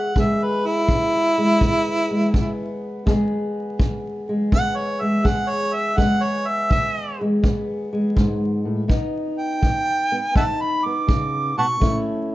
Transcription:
0.00 0.11 E3 medium
0.00 0.16 G#3 medium
0.00 0.16 B3 medium
0.00 0.17 G#4 medium
0.00 0.16 F#5 medium
0.16 0.83 E2 medium
0.16 1.37 G#3 medium
0.16 1.61 B3 medium
0.16 3.08 G#4 medium
0.16 kick medium
0.20 0.45 E5 medium
0.44 0.68 B4 medium
0.67 2.79 E4 loud
0.88 1.56 E3 medium
0.88 kick medium
1.38 2.10 G#3 medium
1.61 2.29 B2 medium
1.61 2.34 B3 medium
1.61 kick medium
2.11 3.06 G#3 medium
2.33 3.02 E3 medium
2.33 3.08 B3 medium
2.33 kick medium
3.06 3.74 E2 medium
3.06 4.29 G#3 medium
3.06 4.52 B3 medium
3.06 5.23 G#4 medium
3.06 kick medium
3.79 4.47 E3 medium
3.79 kick medium
4.29 5.00 G#3 medium
4.52 5.20 B2 medium
4.52 5.98 B3 medium
4.52 4.78 F#5 loud
4.52 kick medium
4.76 5.03 C#5 medium
5.01 5.95 G#3 medium
5.01 5.28 E5 medium
5.24 5.93 E3 medium
5.24 5.95 G#4 medium
5.24 5.52 F#5 medium
5.24 kick medium
5.50 5.75 C#5 medium
5.74 5.99 E5 medium
5.97 6.65 E2 medium
5.97 7.20 G#3 medium
5.97 7.44 B3 medium
5.97 8.87 G#4 medium
5.97 6.25 F#5 loud
5.97 kick medium
6.24 6.49 C#5 medium
6.48 6.71 E5 medium
6.70 7.39 E3 medium
6.70 7.19 E5 loud
6.70 kick medium
7.21 7.91 G#3 medium
7.43 8.11 B2 medium
7.43 8.87 B3 medium
7.43 kick medium
7.93 8.86 G#3 medium
8.16 8.66 G#2 medium
8.16 kick medium
8.65 8.88 A2 medium
8.88 9.57 B2 medium
8.88 10.11 B3 medium
8.88 10.34 D#4 medium
8.88 kick medium
9.39 10.33 G5 loud
9.62 10.30 D#3 medium
9.62 kick medium
10.12 10.85 B3 medium
10.35 11.03 F#2 medium
10.35 11.79 D#4 medium
10.35 10.44 E5 medium
10.35 10.44 F#5 medium
10.35 10.63 A5 medium
10.35 kick medium
10.61 10.86 B5 medium
10.85 11.79 B3 medium
10.85 11.55 D6 medium
11.07 11.57 C#3 medium
11.07 kick medium
11.58 11.80 B2 medium
11.58 11.67 F#5 medium
11.58 11.65 A5 medium
11.58 11.97 C#6 loud
11.80 12.34 A2 medium
11.80 12.34 A3 medium
11.80 12.34 C#4 medium
11.80 12.34 E4 medium
11.80 kick medium

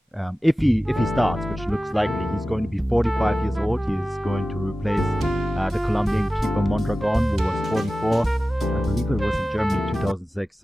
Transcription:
0.58 1.64 G1 medium
0.86 1.31 A4 medium
0.96 1.51 E3 medium
0.96 1.51 A3 medium
0.96 1.51 D4 medium
0.96 1.51 G4 medium
1.35 1.55 E4 medium
1.58 1.71 F4 medium
1.68 2.74 D2 medium
1.68 1.93 G4 medium
1.94 2.39 A4 medium
2.06 2.61 C3 medium
2.06 2.61 F3 medium
2.06 2.61 A#3 soft
2.06 2.61 E4 medium
2.79 3.84 C2 medium
3.05 3.50 A4 medium
3.16 3.71 F3 medium
3.16 3.71 A#3 medium
3.16 3.71 E4 medium
3.16 3.71 A4 medium
3.55 3.65 E4 medium
3.77 4.58 G4 medium
3.87 4.93 G1 medium
4.25 4.80 D3 soft
4.25 4.80 G3 soft
4.25 4.80 C4 soft
4.25 4.80 F4 soft
4.87 5.19 A4 medium
4.97 6.02 G1 medium
4.97 5.19 D#3 medium
4.97 5.19 G#3 medium
4.97 5.19 C#4 medium
4.97 5.19 F#4 medium
4.97 open hi-hat soft
5.21 5.52 D3 medium
5.21 5.53 G3 medium
5.21 5.53 C4 medium
5.21 5.53 F4 medium
5.21 5.60 F4 medium
5.21 kick medium
5.21 ride medium
5.59 5.71 E4 medium
5.70 6.05 F4 medium
5.70 open hi-hat soft
6.05 6.98 G1 medium
6.05 6.29 G4 medium
6.05 open hi-hat soft
6.30 6.64 A4 medium
6.42 6.98 D3 medium
6.42 6.98 G3 medium
6.42 6.98 C4 medium
6.42 6.98 F4 medium
6.42 closed hi-hat soft
6.66 kick soft
6.78 open hi-hat soft
7.02 7.36 C5 medium
7.02 muted upright bass stroke soft
7.14 8.20 D2 medium
7.14 open hi-hat soft
7.38 7.72 A4 medium
7.38 kick medium
7.38 ride medium
7.52 8.07 E3 medium
7.52 8.07 A3 soft
7.52 8.07 D4 soft
7.52 8.07 G4 medium
7.63 snare soft
7.75 7.81 G4 medium
7.75 snare soft
7.75 open hi-hat soft
7.88 8.22 A4 medium
7.88 open hi-hat soft
8.11 snare soft
8.23 9.29 C2 medium
8.23 8.39 A#4 medium
8.23 open hi-hat soft
8.39 8.51 A#4 medium
8.50 8.85 C5 medium
8.60 9.16 E3 medium
8.60 9.16 A3 medium
8.60 9.16 D4 medium
8.60 9.16 G4 medium
8.60 closed hi-hat medium
8.84 open hi-hat soft
8.97 closed hi-hat soft
9.21 9.55 C5 medium
9.33 10.12 D2 medium
9.33 open hi-hat soft
9.58 9.91 A4 medium
9.70 10.12 C3 medium
9.70 10.12 F3 medium
9.70 10.12 A#3 medium
9.70 10.12 E4 medium
9.70 closed hi-hat medium
9.94 10.06 G4 medium
9.94 open hi-hat soft
10.07 10.12 A4 medium
10.07 open hi-hat soft

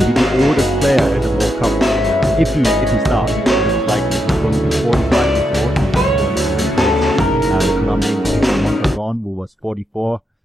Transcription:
0.00 4.25 G#3 medium
0.00 0.93 B3 medium
0.00 0.95 B3 medium
0.00 0.93 D#4 medium
0.00 0.95 D#4 medium
0.00 0.56 F#4 medium
0.00 0.94 F#4 medium
0.00 0.95 F#4 medium
0.00 0.57 G#4 soft
0.00 0.95 A#4 medium
0.00 0.98 A#4 medium
0.00 0.56 D#5 medium
0.00 0.17 F#5 medium
0.16 0.49 G#1 loud
0.16 0.95 F5 medium
0.16 snare loud
0.16 closed hi-hat medium
0.39 snare soft
0.39 closed hi-hat soft
0.56 0.90 F#1 loud
0.56 0.97 B3 medium
0.56 0.98 F#4 medium
0.56 0.98 G#4 medium
0.56 0.99 D#5 medium
0.56 closed hi-hat medium
0.81 closed hi-hat medium
0.96 1.50 A1 loud
0.96 4.24 C#4 medium
0.96 1.62 C#4 medium
0.96 4.24 E4 medium
0.96 1.62 E4 medium
0.96 4.25 G#4 medium
0.96 1.62 G#4 medium
0.96 1.60 C#5 medium
0.96 kick loud
0.96 closed hi-hat medium
1.00 8.98 C#3 medium
1.00 4.27 A3 medium
1.00 4.26 B4 medium
1.22 closed hi-hat soft
1.40 closed hi-hat medium
1.61 2.11 G#1 medium
1.61 2.04 E4 soft
1.61 2.03 G#4 soft
1.61 2.02 C#5 soft
1.61 closed hi-hat soft
1.81 2.65 E5 loud
1.81 snare loud
1.81 closed hi-hat loud
2.03 2.63 E4 soft
2.03 2.64 G#4 soft
2.03 2.63 C#5 medium
2.03 closed hi-hat soft
2.23 2.56 G#1 medium
2.23 kick medium
2.23 closed hi-hat medium
2.45 closed hi-hat soft
2.63 2.97 G#1 loud
2.63 3.27 C#4 medium
2.63 3.28 E4 medium
2.63 3.27 G#4 medium
2.63 3.26 C#5 medium
2.63 3.49 D#5 medium
2.63 closed hi-hat medium
2.86 closed hi-hat soft
3.05 3.38 A1 medium
3.05 kick loud
3.05 closed hi-hat medium
3.27 3.86 E4 medium
3.27 3.87 G#4 medium
3.27 3.87 C#5 medium
3.27 closed hi-hat medium
3.46 3.79 A1 loud
3.46 snare loud
3.46 closed hi-hat medium
3.50 4.27 C#5 medium
3.69 closed hi-hat soft
3.87 4.21 B1 medium
3.87 4.27 C#4 medium
3.87 4.28 E4 medium
3.87 4.29 G#4 medium
3.87 4.30 C#5 medium
3.87 closed hi-hat medium
4.11 closed hi-hat medium
4.27 4.80 D2 loud
4.27 7.14 C#3 medium
4.27 7.16 E3 medium
4.27 4.92 F#3 medium
4.27 7.16 A3 medium
4.27 4.93 C#4 medium
4.27 7.14 E4 medium
4.27 4.93 E4 medium
4.27 7.16 E4 medium
4.27 7.15 F#4 medium
4.27 7.16 F#4 medium
4.27 4.91 A4 medium
4.27 kick loud
4.27 closed hi-hat medium
4.31 7.16 A4 medium
4.52 closed hi-hat soft
4.71 closed hi-hat medium
4.92 5.41 C#2 medium
4.92 5.35 C#4 soft
4.92 5.34 E4 soft
4.92 5.32 A4 medium
4.92 kick medium
4.92 closed hi-hat soft
5.12 5.91 D5 loud
5.12 snare loud
5.12 closed hi-hat loud
5.33 5.94 E4 soft
5.33 5.94 A4 medium
5.33 closed hi-hat soft
5.53 5.86 C#2 medium
5.53 closed hi-hat medium
5.76 kick medium
5.76 closed hi-hat soft
5.93 6.27 C#2 loud
5.93 6.58 F#3 medium
5.93 6.58 C#4 medium
5.93 6.58 E4 medium
5.93 6.57 A4 medium
5.93 6.77 C#5 loud
5.93 kick medium
5.93 closed hi-hat medium
6.18 closed hi-hat soft
6.36 6.69 D2 medium
6.36 closed hi-hat medium
6.58 7.19 C#4 soft
6.58 7.19 E4 soft
6.58 7.18 A4 medium
6.58 closed hi-hat medium
6.77 7.11 D2 loud
6.77 7.16 A4 medium
6.77 snare loud
6.77 closed hi-hat medium
7.00 snare soft
7.16 8.03 F#1 loud
7.16 7.58 F#3 medium
7.16 8.98 F#3 medium
7.16 8.98 C#4 medium
7.16 7.59 C#4 medium
7.16 8.98 D#4 medium
7.16 8.98 G#4 medium
7.16 kick loud
7.16 closed hi-hat medium
7.20 7.60 D#4 medium
7.20 8.98 A#4 medium
7.20 7.61 A#4 medium
7.42 closed hi-hat medium
7.59 8.24 F#3 medium
7.59 8.24 C#4 medium
7.59 8.24 D#4 medium
7.59 8.22 A#4 medium
7.59 closed hi-hat medium
8.01 closed hi-hat medium
8.23 8.72 G#1 medium
8.23 8.67 C#4 soft
8.23 8.65 D#4 medium
8.23 8.64 A#4 medium
8.23 closed hi-hat soft
8.43 snare loud
8.43 closed hi-hat loud
8.65 8.98 C#4 soft
8.65 8.98 D#4 medium
8.65 8.98 A#4 medium
8.65 closed hi-hat soft
8.84 8.98 F#1 medium
8.84 kick medium
8.84 closed hi-hat medium

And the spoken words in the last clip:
to be the oldest player at the World Cup. Um, if he if he starts, which looks likely, he's going to be 45 years old. He's going to replace uh, the Colombian keeper Mondragon, who was 44.